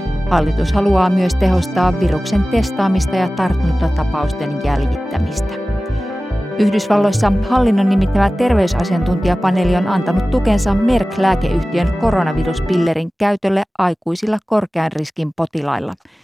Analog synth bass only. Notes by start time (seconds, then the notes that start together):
0.05 E1
0.47 A1
0.68 C2
0.89 C2
1.30 C2
1.51 E2
1.83 G1
2.03 C2
2.35 C2
2.56 C2
2.97 C2
3.49 C2
4.01 A1
4.22 A1
4.64 A1
4.85 C2
5.16 E2
5.37 A1
5.68 A1
5.89 A1
6.31 A1
7.14 A2
7.24 G1
7.35 G1
7.56 G1
7.97 G1
8.18 B1
8.49 D2
8.70 G1
9.01 G1
9.22 G1
9.64 G1
10.16 G1
10.68 E1
10.89 E1
11.31 E1
11.51 G1
11.83 B1
12.04 E1
12.35 E1
12.56 E1